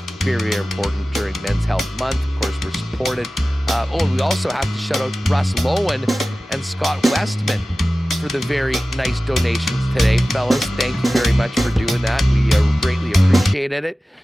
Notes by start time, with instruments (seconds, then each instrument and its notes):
Already playing: upright bass F2
0.08 ride
0.20 upright bass F#2, ride
0.39 ride
0.52 hi-hat pedal, ride
0.71 ride
0.83 upright bass C#2, ride
1.15 cross-stick, hi-hat pedal, ride
1.35 upright bass E2, ride
1.47 upright bass A1, ride
1.79 upright bass G#1, hi-hat pedal, ride
1.99 ride
2.11 upright bass C#2, ride
2.42 cross-stick, hi-hat pedal, ride
2.62 upright bass E2, ride
2.74 upright bass A1, ride
2.93 kick
3.05 hi-hat pedal, ride
3.25 muted upright bass stroke, ride
3.37 upright bass C#2, ride
3.68 cross-stick, hi-hat pedal, ride
3.99 upright bass F#2, ride
4.19 ride
4.31 hi-hat pedal, ride
4.50 muted upright bass stroke, ride
4.62 upright bass G#2, ride
4.94 cross-stick, hi-hat pedal, ride
5.13 ride
5.25 upright bass F#2, ride
5.57 upright bass E2, hi-hat pedal, ride
5.76 ride
5.88 upright bass G#2, ride
6.08 snare
6.20 cross-stick, hi-hat pedal, ride
6.40 muted upright bass stroke
6.52 upright bass F#2, ride
6.84 hi-hat pedal, ride
7.03 muted upright bass stroke, snare, ride
7.15 upright bass G#2, ride
7.48 cross-stick, hi-hat pedal, ride
7.58 upright bass E2
7.69 upright bass F2
7.79 upright bass E2, ride
8.10 hi-hat pedal, ride
8.30 muted upright bass stroke, ride
8.42 upright bass B1, ride
8.74 cross-stick, hi-hat pedal, ride
8.92 ride
9.05 upright bass A1, ride
9.36 upright bass E2, hi-hat pedal, ride
9.55 ride
9.67 upright bass C2, ride
9.99 upright bass B1, hi-hat pedal, ride
10.18 ride
10.30 upright bass A1, ride
10.50 snare
10.62 upright bass G1, hi-hat pedal, ride
10.80 ride
10.94 upright bass B1
11.04 snare
11.15 snare
11.24 upright bass C2, hi-hat pedal, ride
11.45 muted upright bass stroke
11.57 upright bass A1, snare, ride
11.76 kick
11.88 upright bass B1, hi-hat pedal, ride
12.07 ride
12.19 upright bass C2, ride
12.51 upright bass D2, hi-hat pedal, ride
12.83 upright bass E2, ride
13.14 upright bass F#2, hi-hat pedal, ride
13.33 snare
13.45 upright bass G2, ride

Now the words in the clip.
Very, very important during Men's Health Month. Of course, we're supported. Uh, oh, and we also have to shout out Russ Lowen and Scott Westman for the very nice donations today, fellas. Thank you very much for doing that. We uh, greatly appreciated it,